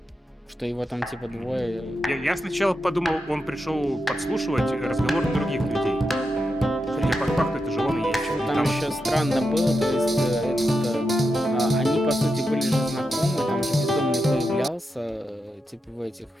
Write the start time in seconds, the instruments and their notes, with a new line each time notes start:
0.52 analog synth pad D4 F4 A4 E5
1.02 finger snap
2.04 finger snap
2.55 analog synth pad G4
3.06 finger snap
4.07 finger snap
4.58 nylon-string guitar C4, low conga
4.84 nylon-string guitar C4
4.99 nylon-string guitar E4, high conga, low conga
5.09 finger snap, high conga
5.24 nylon-string guitar B3, high conga
5.34 nylon-string guitar G3, high conga
5.60 high conga, low conga
5.75 nylon-string guitar G4
5.85 nylon-string guitar G4
6.01 low conga
6.11 nylon-string guitar C4, finger snap
6.36 nylon-string guitar G3
6.61 nylon-string guitar C4, low conga
6.87 nylon-string guitar C4
7.02 nylon-string guitar E4, high conga, low conga
7.12 finger snap, high conga
7.28 nylon-string guitar B3, high conga
7.38 nylon-string guitar G3, high conga
7.78 nylon-string guitar G4
7.89 nylon-string guitar E4, high conga
8.04 nylon-string guitar B4
8.14 nylon-string guitar B4, finger snap
8.29 nylon-string guitar B4
8.39 nylon-string guitar G4
8.54 nylon-string guitar G4
8.65 analog synth pad A3 F4 D5, nylon-string guitar D4, mid tom, tambourine
8.80 tambourine
8.90 nylon-string guitar D4
9.05 nylon-string guitar F4, tambourine
9.16 mid tom, tambourine
9.31 nylon-string guitar C4, tambourine
9.41 analog synth bass D2, nylon-string guitar A3
9.57 tambourine
9.67 mid tom, tambourine
9.81 nylon-string guitar A4, tambourine
9.92 nylon-string guitar A4
10.07 tambourine
10.17 nylon-string guitar D4, mid tom, tambourine
10.33 tambourine
10.43 analog synth bass D2, nylon-string guitar A3
10.58 tambourine
10.68 nylon-string guitar D4, analog synth pad E5, mid tom, tambourine
10.84 tambourine
10.94 nylon-string guitar D4
11.09 nylon-string guitar F4, tambourine
11.19 mid tom, tambourine
11.34 nylon-string guitar C4, tambourine
11.45 analog synth bass D2, nylon-string guitar A3
11.60 tambourine
11.70 mid tom, tambourine
11.85 nylon-string guitar A4, tambourine
11.95 analog synth bass D2, nylon-string guitar A4
12.11 tambourine
12.21 nylon-string guitar D4, mid tom, tambourine
12.36 tambourine
12.46 analog synth bass C2, nylon-string guitar A3
12.61 tambourine
12.72 nylon-string guitar C4, analog synth pad E4 G4 D5, mid tom, tambourine
12.87 tambourine
12.97 nylon-string guitar C4
13.11 nylon-string guitar E4, tambourine
13.23 mid tom, tambourine
13.38 nylon-string guitar B3, tambourine
13.48 analog synth bass C2, nylon-string guitar G3
13.63 tambourine
13.73 mid tom, tambourine
13.88 nylon-string guitar G4, tambourine
13.99 nylon-string guitar G4
14.14 tambourine
14.24 nylon-string guitar C4, mid tom, tambourine
14.40 tambourine
14.49 analog synth bass C2, nylon-string guitar G3
14.64 tambourine